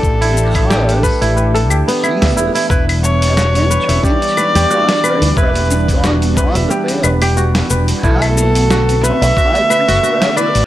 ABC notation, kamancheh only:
X:1
M:4/4
L:1/8
Q:"Swing 16ths" 1/4=90
K:Em
V:1 name="Kamancheh"
A6 z2 | B ^c3 d4 | B2 z6 | A3 e4 d |]